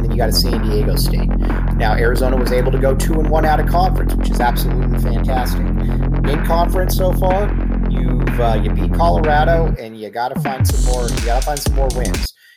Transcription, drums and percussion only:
0.53 snare loud
1.50 snare loud
2.37 snare soft
2.46 snare loud
3.43 snare loud
4.40 snare loud
5.37 snare loud
6.24 snare soft
6.34 snare loud
7.30 snare loud
8.27 snare loud
9.24 snare loud
10.36 high tom soft
10.45 snare medium
10.60 mid tom medium
10.69 kick loud
10.69 closed hi-hat medium
10.69 crash loud
10.94 open hi-hat loud
11.08 closed hi-hat medium
11.17 kick loud
11.17 snare loud
11.17 closed hi-hat medium
11.42 open hi-hat medium
11.57 closed hi-hat medium
11.66 kick loud
11.66 closed hi-hat medium
11.90 open hi-hat loud
12.05 closed hi-hat medium
12.14 kick loud
12.14 snare loud
12.14 closed hi-hat medium

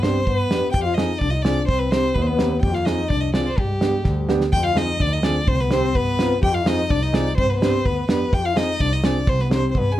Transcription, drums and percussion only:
0.03 snare medium
0.27 kick medium
0.51 snare medium
0.74 kick medium
0.98 snare loud
1.21 kick medium
1.45 snare medium
1.69 kick medium
1.92 snare medium
2.16 kick medium
2.39 snare medium
2.63 kick medium
2.75 snare soft
2.86 snare medium
3.10 kick medium
3.34 snare medium
3.58 kick medium
3.81 snare medium
4.05 kick medium
4.05 snare soft
4.29 snare medium
4.41 snare medium
4.53 kick medium
4.77 snare medium
5.00 kick medium
5.23 snare loud
5.48 kick loud
5.59 snare soft
5.71 snare medium
5.95 kick medium
6.19 snare medium
6.43 kick medium
6.66 snare loud
6.90 kick medium
7.14 snare loud
7.38 kick medium
7.62 snare loud
7.86 kick medium
8.09 snare medium
8.33 kick medium
8.57 snare loud
8.80 kick medium
9.04 snare loud
9.27 kick loud
9.39 snare soft
9.51 snare loud
9.75 kick medium

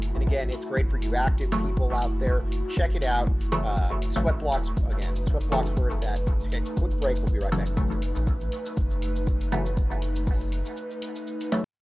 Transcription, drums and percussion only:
0.02 open hi-hat medium
0.27 kick loud
0.52 open hi-hat medium
0.77 kick loud
1.02 open hi-hat medium
1.27 kick loud
1.41 open hi-hat soft
1.52 open hi-hat medium
1.77 kick loud
2.02 open hi-hat medium
2.27 kick loud
2.52 open hi-hat medium
2.77 kick loud
3.02 open hi-hat medium
3.27 kick loud
3.41 open hi-hat soft
3.52 open hi-hat medium
3.77 kick loud
4.02 open hi-hat medium
4.27 kick loud
4.52 open hi-hat medium
4.77 kick loud
4.77 cabasa soft
4.91 cabasa soft
5.02 open hi-hat medium
5.16 cabasa medium
5.27 kick loud
5.27 cabasa soft
5.41 open hi-hat soft
5.41 cabasa soft
5.52 open hi-hat medium
5.66 cabasa medium
5.77 kick loud
5.77 cabasa soft
5.91 cabasa soft
6.02 open hi-hat medium
6.16 cabasa medium
6.27 kick loud
6.27 cabasa soft
6.41 cabasa soft
6.52 open hi-hat medium
6.66 cabasa medium
6.77 kick loud
6.77 cabasa soft
6.91 cabasa soft
7.02 open hi-hat medium
7.16 cabasa medium
7.27 kick loud
7.27 cabasa soft
7.41 open hi-hat soft
7.41 cabasa soft
7.52 open hi-hat medium
7.66 cabasa medium
7.77 kick loud
7.77 cabasa soft
7.91 cabasa soft
8.02 open hi-hat medium
8.16 cabasa medium
8.27 kick loud
8.27 cabasa soft
8.41 cabasa soft
8.52 open hi-hat medium
8.66 cabasa medium
8.77 kick loud
8.77 cabasa soft
8.91 cabasa soft
9.02 open hi-hat medium
9.16 cabasa medium
9.27 kick loud
9.27 cabasa soft
9.41 open hi-hat soft
9.41 cabasa soft
9.52 open hi-hat medium
9.66 cabasa medium
9.77 kick loud
9.77 cabasa soft
9.91 cabasa soft
10.02 open hi-hat medium
10.16 cabasa medium
10.27 kick loud
10.27 cabasa soft
10.41 cabasa soft
10.52 open hi-hat medium
10.66 cabasa medium
10.77 cabasa soft
10.91 cabasa soft
11.02 open hi-hat medium
11.16 cabasa medium
11.27 cabasa medium
11.41 open hi-hat soft
11.41 cabasa soft
11.52 open hi-hat medium

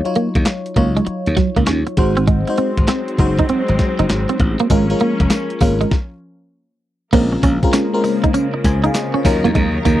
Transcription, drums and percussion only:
0.05 closed hi-hat medium
0.15 closed hi-hat medium
0.35 kick loud
0.35 closed hi-hat medium
0.46 snare loud
0.46 clap loud
0.46 closed hi-hat medium
0.66 closed hi-hat medium
0.76 kick loud
0.76 closed hi-hat medium
0.97 closed hi-hat medium
1.07 closed hi-hat medium
1.26 closed hi-hat medium
1.37 kick medium
1.37 snare medium
1.37 closed hi-hat medium
1.56 kick medium
1.56 closed hi-hat soft
1.67 snare loud
1.67 clap medium
1.67 closed hi-hat medium
1.87 closed hi-hat medium
1.97 kick medium
1.97 closed hi-hat medium
2.17 closed hi-hat medium
2.27 kick loud
2.27 closed hi-hat medium
2.47 closed hi-hat soft
2.58 closed hi-hat medium
2.77 kick loud
2.77 closed hi-hat medium
2.88 snare loud
2.88 clap medium
2.88 closed hi-hat medium
3.08 closed hi-hat medium
3.18 kick medium
3.18 closed hi-hat medium
3.39 kick medium
3.39 closed hi-hat medium
3.49 closed hi-hat medium
3.68 closed hi-hat medium
3.79 kick medium
3.79 snare medium
3.79 closed hi-hat medium
3.99 closed hi-hat medium
4.10 snare loud
4.10 clap medium
4.10 closed hi-hat medium
4.29 closed hi-hat medium
4.40 kick medium
4.40 closed hi-hat medium
4.59 closed hi-hat medium
4.70 kick loud
4.70 closed hi-hat medium
4.70 tambourine medium
4.90 closed hi-hat medium
5.00 closed hi-hat medium
5.20 kick loud
5.20 closed hi-hat medium
5.30 snare loud
5.30 clap loud
5.30 closed hi-hat medium
5.30 tambourine medium
5.50 closed hi-hat medium
5.60 kick loud
5.60 open hi-hat medium
5.60 tambourine medium
5.81 closed hi-hat medium
5.91 kick loud
5.91 snare medium
7.13 kick loud
7.13 closed hi-hat medium
7.13 crash medium
7.43 kick medium
7.43 closed hi-hat medium
7.43 tambourine medium
7.63 kick loud
7.63 closed hi-hat medium
7.73 snare loud
7.73 clap loud
7.73 closed hi-hat medium
7.73 tambourine medium
8.04 open hi-hat medium
8.04 tambourine medium
8.24 kick medium
8.24 closed hi-hat medium
8.34 closed hi-hat medium
8.34 tambourine medium
8.64 kick medium
8.64 snare medium
8.64 closed hi-hat medium
8.64 tambourine medium
8.84 closed hi-hat medium
8.95 snare loud
8.95 clap medium
8.95 closed hi-hat medium
8.95 tambourine loud
9.25 kick medium
9.25 open hi-hat medium
9.25 tambourine medium
9.45 closed hi-hat medium
9.55 kick loud
9.55 closed hi-hat medium
9.85 kick medium
9.85 closed hi-hat medium
9.85 tambourine medium

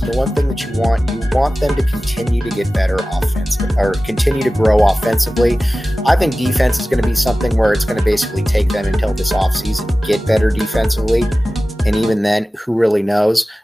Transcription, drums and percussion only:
0.03 high conga medium
0.03 low conga medium
0.03 claves medium
0.13 open hi-hat medium
0.26 high conga medium
0.26 cabasa soft
0.37 kick loud
0.37 cross-stick medium
0.37 cabasa medium
0.50 high conga soft
0.60 open hi-hat medium
0.60 low conga medium
0.60 claves medium
0.74 high conga medium
0.74 cabasa soft
0.84 kick loud
0.84 cabasa medium
0.98 kick medium
0.98 high conga medium
0.98 cabasa soft
1.08 cross-stick soft
1.08 open hi-hat medium
1.22 high conga soft
1.22 cabasa soft
1.22 claves medium
1.32 kick loud
1.32 cross-stick loud
1.32 cabasa medium
1.45 high conga medium
1.45 cabasa soft
1.56 open hi-hat medium
1.69 cross-stick medium
1.69 closed hi-hat soft
1.69 high conga medium
1.69 cabasa soft
1.79 kick loud
1.79 cabasa medium
1.79 claves medium
1.93 high conga soft
1.93 low conga medium
2.03 open hi-hat medium
2.17 high conga medium
2.17 cabasa soft
2.27 kick loud
2.27 cabasa medium
2.41 cross-stick soft
2.41 high conga medium
2.41 claves medium
2.51 open hi-hat medium
2.51 low conga medium
2.64 high conga soft
2.64 cabasa soft
2.75 kick loud
2.75 cabasa medium
2.88 high conga medium
2.88 cabasa soft
2.98 cross-stick medium
2.98 open hi-hat medium
2.98 claves medium
3.12 high conga medium
3.12 cabasa soft
3.22 kick loud
3.22 cross-stick loud
3.22 cabasa soft
3.36 high conga soft
3.36 cabasa soft
3.46 open hi-hat medium
3.60 closed hi-hat soft
3.60 high conga medium
3.60 cabasa soft
3.60 claves medium
3.70 kick loud
3.70 cross-stick soft
3.70 cabasa medium
3.83 high conga medium
3.83 low conga medium
3.83 cabasa soft
3.94 open hi-hat medium
4.07 high conga soft
4.07 cabasa soft
4.18 kick loud
4.18 cabasa soft
4.18 claves medium
4.31 cross-stick medium
4.31 high conga medium
4.41 open hi-hat medium
4.41 low conga medium
4.55 high conga medium
4.55 cabasa soft
4.65 kick loud
4.65 cabasa medium
4.79 kick medium
4.79 high conga soft
4.79 cabasa soft
4.79 claves medium
4.89 open hi-hat medium
5.03 cross-stick soft
5.03 high conga medium
5.03 cabasa soft
5.13 kick loud
5.13 cross-stick loud
5.13 cabasa soft
5.26 high conga medium
5.26 cabasa soft
5.37 open hi-hat medium
5.37 claves medium
5.50 closed hi-hat soft
5.50 high conga soft
5.50 cabasa soft
5.60 kick loud
5.60 cabasa medium
5.74 high conga medium
5.74 low conga medium
5.84 open hi-hat medium
5.84 claves medium
5.98 high conga soft
5.98 cabasa soft
6.08 kick loud
6.08 cross-stick soft
6.08 cabasa medium
6.22 high conga medium
6.32 open hi-hat medium
6.32 low conga medium
6.45 high conga medium
6.45 cabasa soft
6.45 claves medium
6.56 kick loud
6.56 cabasa soft
6.69 cross-stick medium
6.69 high conga soft
6.69 cabasa soft
6.79 open hi-hat medium
6.93 high conga medium
6.93 cabasa soft
7.03 kick loud
7.03 cross-stick loud
7.03 cabasa soft
7.03 claves medium
7.17 high conga medium
7.17 cabasa soft
7.27 open hi-hat medium
7.41 cross-stick soft
7.41 closed hi-hat soft
7.41 high conga soft
7.41 cabasa soft
7.51 kick loud
7.51 cabasa medium
7.64 high conga medium
7.64 low conga medium
7.64 claves medium
7.75 open hi-hat medium
7.88 high conga medium
7.88 cabasa soft
7.99 kick loud
7.99 cross-stick medium
7.99 cabasa soft
8.12 high conga soft
8.22 open hi-hat medium
8.22 low conga medium
8.22 claves medium
8.36 high conga medium
8.36 cabasa soft
8.46 kick loud
8.46 cabasa medium
8.60 kick medium
8.60 high conga medium
8.60 cabasa soft
8.70 cross-stick soft
8.70 open hi-hat medium
8.84 high conga soft
8.84 cabasa soft
8.84 claves medium
8.94 kick loud
8.94 cross-stick loud
8.94 cabasa medium
9.07 high conga medium
9.07 cabasa soft
9.18 open hi-hat medium
9.31 cross-stick medium
9.31 closed hi-hat soft
9.31 high conga medium
9.31 cabasa soft
9.41 kick loud
9.41 cabasa medium
9.41 claves medium
9.55 high conga soft
9.55 low conga medium
9.65 open hi-hat medium
9.79 high conga medium
9.79 cabasa soft
9.89 kick loud
9.89 cabasa medium
10.03 cross-stick soft
10.03 high conga medium
10.03 claves medium
10.13 open hi-hat medium
10.13 low conga medium
10.26 high conga soft
10.26 cabasa soft
10.37 kick loud
10.37 cabasa medium
10.50 high conga medium
10.50 cabasa soft
10.60 cross-stick medium
10.60 open hi-hat medium
10.60 claves medium
10.74 high conga medium
10.74 cabasa soft
10.84 kick loud
10.84 cross-stick loud
10.84 cabasa medium
10.98 high conga soft
10.98 cabasa soft
11.08 open hi-hat medium
11.22 closed hi-hat soft
11.22 high conga medium
11.22 cabasa soft
11.22 claves medium
11.32 kick loud
11.32 cross-stick soft
11.32 cabasa medium
11.45 high conga medium
11.45 low conga medium
11.45 cabasa soft
11.56 open hi-hat medium
11.69 high conga soft
11.69 cabasa soft
11.79 kick loud
11.79 cabasa medium
11.79 claves medium
11.93 cross-stick medium
11.93 open hi-hat soft
11.93 high conga medium
11.93 cabasa soft
12.03 open hi-hat medium
12.03 low conga medium

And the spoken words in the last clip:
And the one thing that you want, you want them to continue to get better offense or continue to grow offensively. I think defense is going to be something where it's going to basically take them until this offseason to get better defensively. And even then, who really knows?